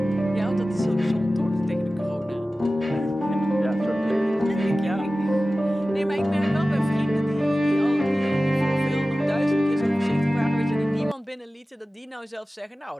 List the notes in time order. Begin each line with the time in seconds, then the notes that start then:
Already playing: D2 A2 G3 D4 C5
0.18 D5
0.48 F4
0.77 D2 F3
1.09 A2
1.39 D4
1.70 C5
1.99 D5
2.29 F4
2.60 D#2
2.90 D#3
3.20 G3 D4
3.50 C5
3.80 A3 D5
4.10 G4
4.39 D#2 G3
4.70 D#3
4.98 G3 D4
5.28 C5
5.58 D5
5.89 G4
6.18 G2 A3
6.48 D3
6.78 D4
7.08 A4
7.41 D4 D5
7.71 G4
8.00 G2 C4
8.31 D3
8.60 D4
8.91 A#4
9.20 D4 D5
9.51 G4
9.80 G2 A#3
10.10 D3
10.41 D4
10.70 A3 A4
11.00 A3 D5